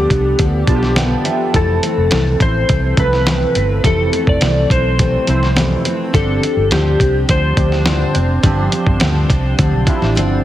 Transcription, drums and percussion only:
0.10 kick, closed hi-hat
0.39 kick, closed hi-hat
0.67 kick, closed hi-hat
0.83 snare
0.96 snare, closed hi-hat
1.25 closed hi-hat
1.54 kick, closed hi-hat
1.83 closed hi-hat
2.11 snare, closed hi-hat
2.40 kick, closed hi-hat
2.69 kick, closed hi-hat
2.97 kick, closed hi-hat
3.13 snare
3.27 snare, closed hi-hat
3.55 closed hi-hat
3.84 kick, closed hi-hat
4.13 closed hi-hat
4.27 kick
4.41 snare, closed hi-hat
4.70 kick, closed hi-hat
4.99 kick, closed hi-hat
5.27 closed hi-hat
5.43 snare
5.57 snare, closed hi-hat
5.85 closed hi-hat
6.14 kick, closed hi-hat
6.43 closed hi-hat
6.71 snare, closed hi-hat
7.00 kick, closed hi-hat
7.29 kick, closed hi-hat
7.57 kick, closed hi-hat
7.72 snare
7.86 snare, closed hi-hat
8.15 closed hi-hat
8.43 kick, closed hi-hat
8.72 closed hi-hat
8.87 kick
9.00 snare, closed hi-hat
9.30 kick, closed hi-hat
9.59 kick, closed hi-hat
9.87 kick, closed hi-hat
10.02 snare
10.17 closed hi-hat

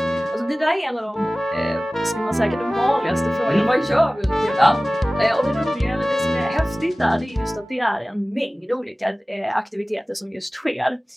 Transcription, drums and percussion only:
0.06 snare
0.16 snare
0.25 snare
4.24 kick
4.43 snare
4.54 snare
4.63 snare
4.73 snare
4.84 snare
4.93 snare
5.02 kick
5.22 snare
5.33 snare
5.42 snare
5.52 snare
5.61 snare
5.71 snare
5.80 kick
6.01 snare
6.11 snare
6.20 snare
6.30 snare
6.40 snare
6.50 snare
6.59 kick
6.69 snare
6.79 snare
6.89 snare
6.99 snare
7.09 snare
7.18 snare
7.27 snare
7.36 kick

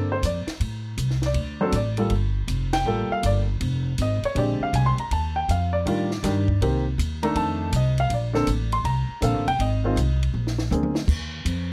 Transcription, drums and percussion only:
0.23 kick, hi-hat pedal, ride
0.47 snare, ride
0.60 kick, ride
0.98 kick, hi-hat pedal, ride
1.10 snare
1.22 snare, ride
1.34 kick, ride
1.72 kick, hi-hat pedal, ride
1.97 ride
2.10 kick, ride
2.48 kick, hi-hat pedal, ride
2.73 snare, ride
3.23 kick, hi-hat pedal, ride
3.61 kick, ride
3.98 kick, hi-hat pedal, ride
4.23 ride
4.36 kick, ride
4.73 kick, hi-hat pedal, ride
4.98 ride
5.11 kick, ride
5.49 kick, hi-hat pedal, ride
5.86 kick, ride
6.11 snare
6.23 kick, snare, hi-hat pedal, ride
6.48 kick
6.61 kick, ride
6.98 kick, hi-hat pedal, ride
7.23 ride
7.35 kick, ride
7.72 kick, hi-hat pedal, ride
7.98 ride
8.10 kick, ride
8.35 snare
8.47 kick, hi-hat pedal, ride
8.72 ride
8.84 kick, ride
9.22 kick, hi-hat pedal, ride
9.48 ride
9.59 kick, ride
9.96 kick, hi-hat pedal, ride
10.23 ride
10.47 snare
10.59 snare
10.71 hi-hat pedal, mid tom
10.83 mid tom
10.95 snare
11.08 kick, crash
11.45 kick, hi-hat pedal, ride

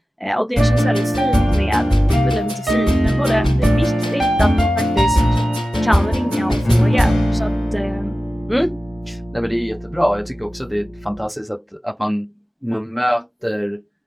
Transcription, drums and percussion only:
0.57 kick, snare, shaker
0.76 snare, shaker
0.95 cross-stick, snare, shaker
1.14 kick, snare, shaker
1.33 kick, snare, shaker
1.52 snare, shaker
1.72 cross-stick, snare, shaker
1.91 kick, snare, shaker
2.10 kick, cross-stick, snare, shaker
2.29 snare, shaker
2.49 snare, shaker
2.68 kick, snare, shaker
2.87 kick, cross-stick, snare, shaker
3.07 snare, shaker
3.25 snare, shaker
3.44 kick, cross-stick, snare, shaker
3.63 kick, snare, shaker
3.83 snare, shaker
4.01 cross-stick, snare, shaker
4.21 kick, snare, shaker
4.39 kick, snare, shaker
4.59 snare, shaker
4.77 cross-stick, snare, shaker
4.97 kick, snare, shaker
5.16 kick, cross-stick, snare, shaker
5.36 snare, shaker
5.54 snare, shaker
5.74 kick, snare, shaker
5.92 kick, cross-stick, snare, shaker
6.12 snare, shaker
6.32 snare, shaker
6.50 kick, cross-stick, snare, shaker
6.69 kick, snare, shaker
6.98 kick, crash, shaker

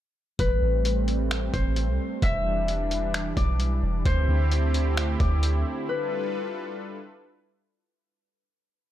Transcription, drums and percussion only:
0.39 kick, closed hi-hat
0.85 closed hi-hat
1.08 closed hi-hat
1.31 finger snap, closed hi-hat
1.54 kick, closed hi-hat
1.76 closed hi-hat
2.22 kick, closed hi-hat
2.68 closed hi-hat
2.91 closed hi-hat
3.14 finger snap, closed hi-hat
3.37 kick, closed hi-hat
3.60 closed hi-hat
4.05 kick, closed hi-hat
4.51 closed hi-hat
4.74 closed hi-hat
4.97 finger snap, closed hi-hat
5.20 kick, closed hi-hat
5.43 closed hi-hat

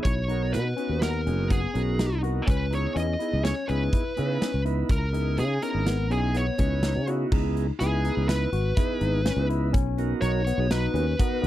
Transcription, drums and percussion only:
0.05 kick, closed hi-hat
0.29 closed hi-hat
0.54 snare, closed hi-hat
0.78 closed hi-hat
1.02 snare, closed hi-hat
1.27 closed hi-hat
1.50 kick, closed hi-hat
1.75 closed hi-hat
1.99 snare, closed hi-hat
2.24 closed hi-hat
2.48 kick, closed hi-hat
2.73 closed hi-hat
2.96 closed hi-hat
3.20 closed hi-hat
3.45 snare, closed hi-hat
3.69 closed hi-hat
3.93 kick, closed hi-hat
4.17 closed hi-hat
4.42 snare, closed hi-hat
4.66 closed hi-hat
4.89 kick, closed hi-hat
5.14 closed hi-hat
5.38 closed hi-hat
5.62 closed hi-hat
5.87 snare, closed hi-hat
6.11 closed hi-hat
6.35 closed hi-hat
6.58 kick, closed hi-hat
6.83 snare, closed hi-hat
7.07 closed hi-hat
7.32 kick, crash
7.57 closed hi-hat
7.80 snare, closed hi-hat
8.05 closed hi-hat
8.29 snare, closed hi-hat
8.53 closed hi-hat
8.77 kick, snare, closed hi-hat
9.01 closed hi-hat
9.26 snare, closed hi-hat
9.50 closed hi-hat
9.74 kick, closed hi-hat
9.98 closed hi-hat
10.22 closed hi-hat
10.47 closed hi-hat
10.71 snare, closed hi-hat
10.96 closed hi-hat
11.19 kick, closed hi-hat

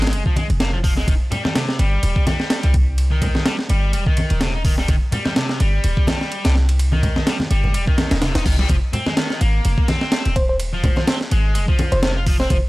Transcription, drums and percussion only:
0.02 snare, ride
0.07 snare, ride
0.13 ride
0.26 kick
0.36 ride, high conga
0.50 ride
0.60 snare, ride
0.84 kick, open hi-hat
0.97 snare
1.08 kick, ride
1.32 ride, low conga
1.45 snare, high conga
1.55 snare, ride
1.69 snare
1.79 ride
2.03 ride
2.16 kick
2.27 snare, ride, high conga
2.40 snare
2.50 snare, ride
2.63 ride
2.74 kick, ride
2.98 ride
3.22 kick, ride, low conga
3.35 snare, high conga
3.46 snare, ride
3.59 snare
3.69 ride
3.93 ride
4.06 kick
4.17 ride, high conga
4.30 ride
4.41 snare, ride
4.65 kick, open hi-hat
4.78 snare
4.88 kick, ride
5.12 ride, low conga
5.25 snare, high conga
5.36 snare, ride
5.49 snare
5.60 ride
5.84 ride
5.97 kick
6.07 snare, ride, high conga
6.21 snare
6.32 ride
6.45 snare, ride
6.56 snare
6.69 ride
6.79 ride
6.92 high conga
7.03 kick, ride, low conga
7.16 snare, high conga
7.27 snare, ride
7.40 snare, high conga
7.51 ride
7.64 low conga
7.74 ride
7.87 kick
7.98 snare, ride, high conga
8.11 snare, ride
8.22 snare, ride
8.35 snare, ride
8.46 kick, open hi-hat
8.59 snare
8.69 kick, ride
8.93 ride, low conga
9.06 snare, high conga
9.17 snare, ride
9.30 snare
9.41 ride
9.65 ride
9.78 kick
9.88 snare, ride, high conga
10.01 snare
10.12 snare, ride
10.25 ride
10.36 kick, ride
10.60 ride
10.83 kick, ride, low conga
10.96 snare, high conga
11.07 snare, ride
11.21 snare
11.31 ride
11.55 ride
11.68 kick
11.79 ride, high conga
11.92 ride
12.03 snare, ride
12.26 kick, open hi-hat
12.40 snare
12.50 kick, ride

